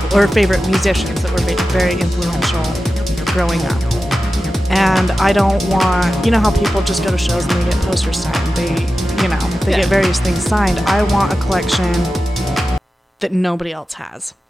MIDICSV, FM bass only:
0, 0, Header, 1, 2, 480
1, 0, Start_track
1, 0, Key_signature, -5, "minor"
1, 0, Tempo, 422535
1, 362, Time_signature, 4, 2, 24, 8
1, 14516, End_track
2, 0, Start_track
2, 0, Title_t, "FM bass"
2, 0, Program_c, 0, 39
2, 123, Note_on_c, 0, 35, 90
2, 204, Note_off_c, 0, 35, 0
2, 247, Note_on_c, 0, 35, 86
2, 323, Note_off_c, 0, 35, 0
2, 603, Note_on_c, 0, 30, 88
2, 684, Note_off_c, 0, 30, 0
2, 726, Note_on_c, 0, 35, 80
2, 802, Note_off_c, 0, 35, 0
2, 967, Note_on_c, 0, 38, 74
2, 1043, Note_off_c, 0, 38, 0
2, 1083, Note_on_c, 0, 38, 99
2, 1164, Note_off_c, 0, 38, 0
2, 1207, Note_on_c, 0, 38, 80
2, 1283, Note_off_c, 0, 38, 0
2, 1562, Note_on_c, 0, 35, 92
2, 1644, Note_off_c, 0, 35, 0
2, 1687, Note_on_c, 0, 35, 79
2, 1763, Note_off_c, 0, 35, 0
2, 2043, Note_on_c, 0, 35, 94
2, 2124, Note_off_c, 0, 35, 0
2, 2167, Note_on_c, 0, 35, 84
2, 2243, Note_off_c, 0, 35, 0
2, 2522, Note_on_c, 0, 34, 98
2, 2604, Note_off_c, 0, 34, 0
2, 2647, Note_on_c, 0, 34, 87
2, 2723, Note_off_c, 0, 34, 0
2, 2887, Note_on_c, 0, 34, 73
2, 2963, Note_off_c, 0, 34, 0
2, 3002, Note_on_c, 0, 34, 98
2, 3084, Note_off_c, 0, 34, 0
2, 3127, Note_on_c, 0, 34, 79
2, 3203, Note_off_c, 0, 34, 0
2, 3482, Note_on_c, 0, 32, 91
2, 3564, Note_off_c, 0, 32, 0
2, 3606, Note_on_c, 0, 32, 79
2, 3682, Note_off_c, 0, 32, 0
2, 3962, Note_on_c, 0, 34, 90
2, 4044, Note_off_c, 0, 34, 0
2, 4086, Note_on_c, 0, 34, 77
2, 4162, Note_off_c, 0, 34, 0
2, 4442, Note_on_c, 0, 46, 93
2, 4524, Note_off_c, 0, 46, 0
2, 4566, Note_on_c, 0, 34, 85
2, 4642, Note_off_c, 0, 34, 0
2, 4806, Note_on_c, 0, 37, 79
2, 4882, Note_off_c, 0, 37, 0
2, 4922, Note_on_c, 0, 37, 101
2, 5004, Note_off_c, 0, 37, 0
2, 5046, Note_on_c, 0, 37, 86
2, 5122, Note_off_c, 0, 37, 0
2, 5402, Note_on_c, 0, 34, 93
2, 5484, Note_off_c, 0, 34, 0
2, 5526, Note_on_c, 0, 34, 80
2, 5602, Note_off_c, 0, 34, 0
2, 5882, Note_on_c, 0, 34, 100
2, 5964, Note_off_c, 0, 34, 0
2, 6006, Note_on_c, 0, 34, 83
2, 6082, Note_off_c, 0, 34, 0
2, 6362, Note_on_c, 0, 34, 97
2, 6444, Note_off_c, 0, 34, 0
2, 6486, Note_on_c, 0, 34, 82
2, 6562, Note_off_c, 0, 34, 0
2, 6727, Note_on_c, 0, 34, 78
2, 6803, Note_off_c, 0, 34, 0
2, 6842, Note_on_c, 0, 34, 98
2, 6924, Note_off_c, 0, 34, 0
2, 6966, Note_on_c, 0, 34, 83
2, 7042, Note_off_c, 0, 34, 0
2, 7323, Note_on_c, 0, 32, 98
2, 7404, Note_off_c, 0, 32, 0
2, 7447, Note_on_c, 0, 32, 81
2, 7523, Note_off_c, 0, 32, 0
2, 7803, Note_on_c, 0, 34, 97
2, 7884, Note_off_c, 0, 34, 0
2, 7927, Note_on_c, 0, 34, 80
2, 8003, Note_off_c, 0, 34, 0
2, 8283, Note_on_c, 0, 46, 91
2, 8364, Note_off_c, 0, 46, 0
2, 8407, Note_on_c, 0, 34, 79
2, 8483, Note_off_c, 0, 34, 0
2, 8647, Note_on_c, 0, 37, 80
2, 8723, Note_off_c, 0, 37, 0
2, 8763, Note_on_c, 0, 37, 97
2, 8844, Note_off_c, 0, 37, 0
2, 8888, Note_on_c, 0, 37, 80
2, 8963, Note_off_c, 0, 37, 0
2, 9243, Note_on_c, 0, 34, 90
2, 9324, Note_off_c, 0, 34, 0
2, 9368, Note_on_c, 0, 34, 82
2, 9443, Note_off_c, 0, 34, 0
2, 9724, Note_on_c, 0, 34, 90
2, 9805, Note_off_c, 0, 34, 0
2, 9848, Note_on_c, 0, 34, 77
2, 9923, Note_off_c, 0, 34, 0
2, 10204, Note_on_c, 0, 35, 98
2, 10285, Note_off_c, 0, 35, 0
2, 10328, Note_on_c, 0, 35, 79
2, 10403, Note_off_c, 0, 35, 0
2, 10568, Note_on_c, 0, 35, 75
2, 10643, Note_off_c, 0, 35, 0
2, 10683, Note_on_c, 0, 35, 99
2, 10764, Note_off_c, 0, 35, 0
2, 10807, Note_on_c, 0, 35, 86
2, 10883, Note_off_c, 0, 35, 0
2, 11163, Note_on_c, 0, 33, 95
2, 11244, Note_off_c, 0, 33, 0
2, 11288, Note_on_c, 0, 33, 81
2, 11363, Note_off_c, 0, 33, 0
2, 11643, Note_on_c, 0, 35, 91
2, 11724, Note_off_c, 0, 35, 0
2, 11768, Note_on_c, 0, 35, 83
2, 11843, Note_off_c, 0, 35, 0
2, 12123, Note_on_c, 0, 30, 93
2, 12204, Note_off_c, 0, 30, 0
2, 12248, Note_on_c, 0, 35, 86
2, 12323, Note_off_c, 0, 35, 0
2, 12487, Note_on_c, 0, 38, 77
2, 12563, Note_off_c, 0, 38, 0
2, 12603, Note_on_c, 0, 38, 94
2, 12684, Note_off_c, 0, 38, 0
2, 12728, Note_on_c, 0, 38, 82
2, 12803, Note_off_c, 0, 38, 0
2, 13083, Note_on_c, 0, 35, 95
2, 13164, Note_off_c, 0, 35, 0
2, 13207, Note_on_c, 0, 35, 84
2, 13283, Note_off_c, 0, 35, 0
2, 13563, Note_on_c, 0, 35, 95
2, 13644, Note_off_c, 0, 35, 0
2, 13687, Note_on_c, 0, 35, 84
2, 13763, Note_off_c, 0, 35, 0
2, 14042, Note_on_c, 0, 35, 93
2, 14124, Note_off_c, 0, 35, 0
2, 14167, Note_on_c, 0, 35, 85
2, 14243, Note_off_c, 0, 35, 0
2, 14407, Note_on_c, 0, 35, 75
2, 14483, Note_off_c, 0, 35, 0
2, 14516, End_track
0, 0, End_of_file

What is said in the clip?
or favorite musicians that were very influential growing up. Mhm. And I don't want, you know, how people just go to shows and they get posters signed. They, you know, they Yeah. get various things signed. I want a collection that nobody else has.